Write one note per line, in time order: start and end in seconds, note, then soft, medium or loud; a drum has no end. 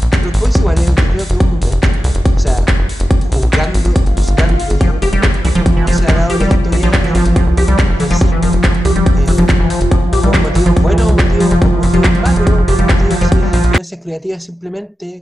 0.02 0.09 A#1 medium
0.02 closed hi-hat soft
0.13 kick loud
0.13 clap loud
0.13 closed hi-hat medium
0.23 closed hi-hat soft
0.34 0.41 G#1 loud
0.34 open hi-hat loud
0.45 0.52 G#1 medium
0.45 closed hi-hat medium
0.55 kick loud
0.55 closed hi-hat medium
0.66 0.73 C2 medium
0.77 0.84 C2 loud
0.77 open hi-hat loud
0.87 0.94 C2 medium
0.87 closed hi-hat medium
0.98 kick loud
0.98 clap loud
0.98 closed hi-hat medium
1.08 1.15 F1 medium
1.19 open hi-hat loud
1.30 1.37 F1 medium
1.30 closed hi-hat medium
1.40 kick loud
1.40 closed hi-hat medium
1.62 1.69 F1 loud
1.62 open hi-hat medium
1.72 1.79 F1 medium
1.72 closed hi-hat medium
1.83 kick loud
1.83 clap loud
1.83 closed hi-hat medium
1.94 closed hi-hat soft
2.04 2.11 C2 medium
2.04 open hi-hat loud
2.15 2.22 F1 medium
2.15 closed hi-hat medium
2.25 kick loud
2.25 closed hi-hat medium
2.36 2.43 F1 medium
2.47 2.54 F1 loud
2.47 open hi-hat loud
2.57 2.64 F1 medium
2.57 closed hi-hat medium
2.68 kick loud
2.68 clap loud
2.68 closed hi-hat medium
2.79 2.86 F1 medium
2.89 open hi-hat medium
3.00 3.07 F1 medium
3.00 closed hi-hat medium
3.11 kick loud
3.11 closed hi-hat medium
3.21 closed hi-hat soft
3.32 3.39 A#1 loud
3.32 open hi-hat loud
3.43 3.49 A#1 medium
3.43 closed hi-hat medium
3.53 kick loud
3.53 clap loud
3.53 closed hi-hat medium
3.64 closed hi-hat soft
3.74 3.81 G#1 medium
3.74 open hi-hat loud
3.85 3.92 G#1 medium
3.85 closed hi-hat medium
3.96 kick loud
3.96 closed hi-hat medium
3.96 swell medium
4.06 4.13 G1 medium
4.06 closed hi-hat soft
4.17 4.24 G1 loud
4.17 open hi-hat loud
4.28 4.35 G1 medium
4.28 closed hi-hat medium
4.38 kick loud
4.38 clap loud
4.38 closed hi-hat medium
4.49 4.56 G1 medium
4.49 closed hi-hat soft
4.60 open hi-hat medium
4.70 4.77 G1 medium
4.70 closed hi-hat medium
4.81 13.78 F3 medium
4.81 4.91 F3 medium
4.81 kick loud
4.81 closed hi-hat medium
5.02 5.09 F1 loud
5.02 5.09 G4 medium
5.02 open hi-hat loud
5.13 5.20 F1 medium
5.13 5.22 G3 medium
5.13 closed hi-hat soft
5.23 5.27 G3 medium
5.23 kick loud
5.23 clap loud
5.23 closed hi-hat medium
5.34 closed hi-hat soft
5.45 5.52 C2 medium
5.45 5.49 E3 medium
5.45 open hi-hat loud
5.55 5.62 F1 medium
5.55 5.62 F3 loud
5.55 closed hi-hat medium
5.66 kick loud
5.66 closed hi-hat medium
5.77 5.84 F1 medium
5.77 5.86 E3 medium
5.87 5.94 F1 loud
5.87 5.97 F3 medium
5.87 open hi-hat loud
5.98 6.05 F1 medium
5.98 closed hi-hat medium
6.08 6.18 F3 medium
6.08 kick loud
6.08 clap loud
6.08 closed hi-hat medium
6.19 6.26 F1 medium
6.30 6.36 G4 medium
6.30 open hi-hat loud
6.40 6.47 F1 medium
6.40 6.50 G3 medium
6.40 closed hi-hat medium
6.51 6.55 G3 medium
6.51 kick loud
6.51 closed hi-hat medium
6.72 6.79 A#1 loud
6.72 6.76 E3 medium
6.72 open hi-hat loud
6.83 6.90 A#1 medium
6.83 6.89 F3 loud
6.83 closed hi-hat medium
6.94 kick loud
6.94 clap loud
6.94 closed hi-hat medium
7.04 7.14 E3 medium
7.04 closed hi-hat soft
7.15 7.22 G#1 loud
7.15 7.25 F3 medium
7.15 open hi-hat loud
7.25 7.32 G#1 medium
7.25 closed hi-hat medium
7.36 7.46 F3 medium
7.36 kick loud
7.36 closed hi-hat medium
7.47 7.54 C2 medium
7.57 7.64 C2 medium
7.57 7.64 G4 medium
7.57 open hi-hat loud
7.68 7.75 C2 medium
7.68 7.78 G3 medium
7.68 closed hi-hat medium
7.79 7.83 G3 medium
7.79 kick loud
7.79 clap loud
7.79 closed hi-hat medium
7.89 7.96 F1 medium
8.00 8.04 E3 medium
8.00 open hi-hat loud
8.11 8.18 F1 medium
8.11 8.17 F3 loud
8.11 closed hi-hat medium
8.21 kick loud
8.21 closed hi-hat medium
8.32 8.42 E3 medium
8.43 8.49 F1 loud
8.43 8.52 F3 medium
8.43 open hi-hat loud
8.53 8.60 F1 medium
8.53 closed hi-hat soft
8.64 8.74 F3 medium
8.64 kick loud
8.64 clap loud
8.64 closed hi-hat medium
8.74 closed hi-hat soft
8.85 8.92 C2 loud
8.85 8.92 G4 medium
8.85 open hi-hat loud
8.96 9.03 F1 medium
8.96 9.05 G3 medium
8.96 closed hi-hat medium
9.06 9.10 G3 medium
9.06 kick loud
9.06 closed hi-hat medium
9.17 9.24 F1 medium
9.28 9.35 F1 medium
9.28 9.32 E3 medium
9.28 open hi-hat loud
9.38 9.45 F1 medium
9.38 9.45 F3 loud
9.38 closed hi-hat medium
9.49 kick loud
9.49 clap loud
9.49 closed hi-hat medium
9.60 9.67 F1 medium
9.60 9.69 E3 medium
9.70 9.80 F3 medium
9.70 open hi-hat loud
9.81 9.88 F1 medium
9.81 closed hi-hat medium
9.91 10.01 F3 medium
9.91 kick loud
9.91 closed hi-hat medium
10.13 10.20 A#1 loud
10.13 10.19 G4 medium
10.13 open hi-hat loud
10.23 10.30 A#1 medium
10.23 10.33 G3 medium
10.23 closed hi-hat medium
10.34 10.38 G3 medium
10.34 kick loud
10.34 clap loud
10.34 closed hi-hat medium
10.45 closed hi-hat soft
10.55 10.62 G#1 loud
10.55 10.59 E3 medium
10.55 open hi-hat loud
10.66 10.73 G#1 medium
10.66 10.72 F3 loud
10.66 closed hi-hat soft
10.77 kick loud
10.77 closed hi-hat medium
10.87 10.94 C2 medium
10.87 10.97 E3 medium
10.98 11.05 C2 medium
10.98 11.04 E3 medium
10.98 open hi-hat loud
11.08 11.15 C2 medium
11.08 closed hi-hat soft
11.19 11.26 G3 medium
11.19 kick loud
11.19 clap loud
11.19 closed hi-hat medium
11.30 11.37 F1 medium
11.40 11.47 F3 medium
11.40 open hi-hat loud
11.51 11.58 F1 medium
11.51 11.58 F3 medium
11.51 closed hi-hat soft
11.62 11.66 G3 medium
11.62 kick loud
11.62 closed hi-hat medium
11.83 11.90 F1 loud
11.83 11.87 E3 medium
11.83 open hi-hat loud
11.94 12.01 F1 medium
11.94 12.00 F3 loud
11.94 closed hi-hat medium
12.04 kick loud
12.04 clap loud
12.04 closed hi-hat medium
12.15 12.21 G3 medium
12.15 closed hi-hat soft
12.26 12.32 C2 medium
12.26 12.35 F3 medium
12.26 open hi-hat loud
12.36 12.43 F1 medium
12.36 closed hi-hat soft
12.47 12.57 F3 medium
12.47 kick loud
12.47 closed hi-hat medium
12.57 12.64 F1 medium
12.68 12.75 F1 medium
12.68 12.75 G4 medium
12.68 open hi-hat loud
12.79 12.86 F1 medium
12.79 12.88 G3 medium
12.79 closed hi-hat medium
12.89 kick loud
12.89 clap loud
12.89 closed hi-hat medium
13.00 13.07 F1 medium
13.11 13.15 E3 medium
13.11 open hi-hat loud
13.21 13.28 F1 medium
13.21 13.28 F3 loud
13.21 closed hi-hat medium
13.32 kick loud
13.32 closed hi-hat medium
13.43 13.49 G3 medium
13.53 13.60 A#1 loud
13.53 13.63 F3 medium
13.53 open hi-hat loud
13.64 13.71 A#1 medium
13.64 closed hi-hat medium
13.74 13.78 F3 medium
13.74 kick loud
13.74 clap loud
13.74 closed hi-hat medium